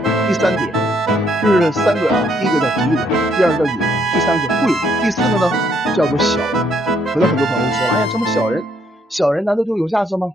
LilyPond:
<<
  \new Staff \with { instrumentName = "Violin" } { \time 3/4 \key a \minor \tempo 4 = 176 r2. | r2. | r2. | r2. |
r2. | r2. | r2. | r4. b''8 c'''4 |
c'''8 r2 r8 | }
  \new Staff \with { instrumentName = "Bandoneon" } { \time 3/4 \key a \minor << { e''4 e''8 b''8 a''4 | e''8 gis''8 e''8 a''8 gis''8 e''8 | dis''16. gis''32 fis''8 b''8 gis''8 a''16. gis''32 fis''8 | e''8 gis''8 a''8 b''8 b''4~ |
b''4 gis''8 e'''8 b''8 gis''8 | a''8 cis'''8 b''8 a''8 gis''8 fis''8 | e''8 d''8 e''8 gis''8 e''8 e''8 | c''8 a''2 r8 |
a''8 r2 r8 | } \\ { c''4 c''8 gis''8 e''4 | b'8 e''8 b'8 f''8 e''8 c''8 | b'8 dis''8 fis''8 e''8 fis''8 dis''8 | c''8 e''8 e''8 gis''8 gis''4~ |
gis''4 e''8 c'''8 gis''8 e''8 | fis''8 a''8 fis''8 fis''8 dis''8 dis''8 | b'8 b'8 b'8 e''8 b'8 c''8 | a'8 f''2 r8 |
r2. | } >> }
  \new Staff \with { instrumentName = "String section" } { \time 3/4 \key a \minor <a c' e'>8 r8 <a c' e'>8 r8 <a c' e'>8 r8 | <gis b e'>8 r8 <gis b e'>8 r8 <gis b e'>8 r8 | <a b dis'>8 r8 <a b dis'>8 r8 <a b dis'>8 r8 | <e a c' e'>8 r8 <gis b e'>8 r8 <gis b e'>8 r8 |
<gis b e'>8 r8 <gis b e'>8 r8 <gis b e'>8 r8 | <a b dis'>8 r8 <a b dis'>8 r8 <a b dis'>8 r8 | <gis b e'>8 r8 <gis b e'>8 r8 <gis b e'>8 r8 | <a c' e'>8 r8 <a c' e'>8 r8 <a c' e'>8 r8 |
<a c' e'>8 r2 r8 | }
  \new Staff \with { instrumentName = "Grand piano" } { \clef bass \time 3/4 \key a \minor <a,, a, e a c' a'>8 r8 <e,, e, e a c' a'>8 r8 <a,, a, e a c' a'>8 r8 | <gis,, gis, e gis b gis'>8 r8 <gis,, gis, e gis b gis'>8 r8 <gis,, gis, e gis b gis'>8 r8 | <b,, b, dis a b fis'>8 r8 <fis,, fis, dis a b fis'>8 r8 <b,, b, dis a b fis'>8 r32 cis,32 d,32 dis,32 | <e, e a c' a'>8 r8 <e, e gis b gis'>8 r8 <b,, b, e gis b gis'>8 r8 |
<e, e gis b gis'>8 r8 <b,, b, e gis b gis'>8 r8 <e, e gis b gis'>8 r8 | <b,, b, dis a b fis'>8 r8 <fis,, fis, dis a b fis'>8 r8 <b,, b, dis a b fis'>8 r32 cis,32 d,32 dis,32 | <e, e gis b gis'>8 r8 <b,, b, e gis b gis'>8 r8 <e, e gis b gis'>8 r8 | <a,, a, e a c' a'>8 r8 <e,, e, e a c' a'>8 r8 <a,, a, e a c' a'>8 r8 |
<a,, c' e' a'>8 r2 r8 | }
>>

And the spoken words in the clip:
第三点，这是三个啊，第一个叫敌人，第二个叫友人，第三个叫贵人，第四个呢叫做小人。可能很多朋友会说了，哎呀，这么小人，小人难道就有价值吗？